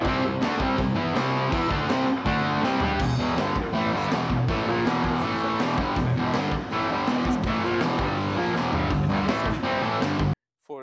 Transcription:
<<
  \new Staff \with { instrumentName = "Distorted electric guitar" } { \clef bass \time 4/4 \key e \minor \tempo 4 = 162 <c g c'>8 <c g>8 <d a d'>8 <c g c'>8 <c g>8 <e b e'>8 <c g c'>4 | <e b e'>8 <d a d'>8 <c g c'>8 r8 <d a d'>4 <c g c'>8 <g d' g'>8 | <e, b,>8 <e, b, e>8 <g, d g>8 r8 <a, e a>8 <g, d g>8 <e, b, e>8 <e, b,>8 | <a, e a>8 <ais, f ais>8 <e, b, e>4 <a, e a>4 <e, b, e>8 <g, d g>8 |
<e, b,>8 <e, b, e>8 <g, d g>8 r8 <a, e a>8 <g, d g>8 <e, b, e>8 <e, b,>8 | <a, e a>8 <ais, f ais>8 <e, b, e>8 <g, d g>4 <ais, f ais>8 <e, b, e>8 <g, d g>8 | <g, d>8 <g, d g>8 <a, e a>8 r8 <c g c'>8 <a, e a>8 <g, d g>8 <g, d>8 | }
  \new DrumStaff \with { instrumentName = "Drums" } \drummode { \time 4/4 <cymc bd>4 <cymc sn>8 bd8 <cymc bd>4 <cymc sn>4 | <cymc bd>8 bd8 <cymc sn>4 <cymc bd>4 sn8 tomfh8 | <cymc bd>4 <hho sn>8 bd8 hho4 <hho sn>8 bd8 | <hho bd>4 <hho sn>8 bd8 hho4 <hho sn>16 sn16 bd8 |
<hho bd>4 <hho sn>8 bd8 hho4 <hho sn>8 bd8 | <hho bd>4 <hho sn>8 bd8 hho4 sn8 tomfh8 | <hho bd>4 <hho sn>8 bd8 hho4 <hho sn>8 bd8 | }
>>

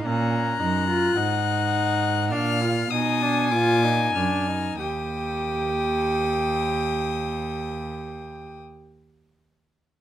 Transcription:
<<
  \new Staff \with { instrumentName = "Violin" } { \time 4/4 \key bes \phrygian \tempo 4 = 46 ges'''2 f'''8 ees'''8 d'''8 f'''8 | ees'''1 | }
  \new Staff \with { instrumentName = "Violin" } { \time 4/4 \key bes \phrygian bes''4 ges''4 f''8 aes''4. | g''1 | }
  \new Staff \with { instrumentName = "Viola" } { \time 4/4 \key bes \phrygian des'8 ees'16 f'16 ees'4 d'16 f'16 ees'16 d'16 f'16 ees'16 d'16 ees'16 | g'1 | }
  \new Staff \with { instrumentName = "Cello" } { \clef bass \time 4/4 \key bes \phrygian bes,8 ges,8 aes,4 bes,8 ces8 bes,8 ges,8 | ees,1 | }
>>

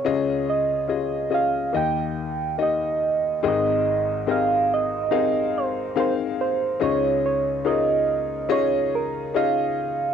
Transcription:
<<
  \new Staff \with { instrumentName = "Soft synth lead" } { \time 4/4 \key aes \major \tempo 4 = 71 des''8 ees''4 f''8 g''4 ees''4 | ees''4 f''8 ees''4 c''8 c''8 c''8 | des''8 des''8 ees''4 des''8 bes'8 f''4 | }
  \new Staff \with { instrumentName = "Grand piano" } { \time 4/4 \key aes \major <des' f' aes' ees''>4 <des' f' aes' ees''>8 <des' f' aes' ees''>8 <bes ees' g' ees''>4 <bes ees' g' ees''>4 | <c' ees' aes' bes' ees''>4 <c' ees' aes' bes' ees''>4 <c' ees' aes' bes' f''>4 <c' ees' aes' bes' f''>4 | <des' ees' f' aes' ees''>4 <des' ees' f' aes' bes'>4 <des' ees' f' aes' ees''>4 <des' ees' f' aes' ees''>4 | }
  \new Staff \with { instrumentName = "Grand piano" } { \clef bass \time 4/4 \key aes \major <des, des>2 <ees, ees>2 | <aes,, aes,>1 | <des, des>1 | }
>>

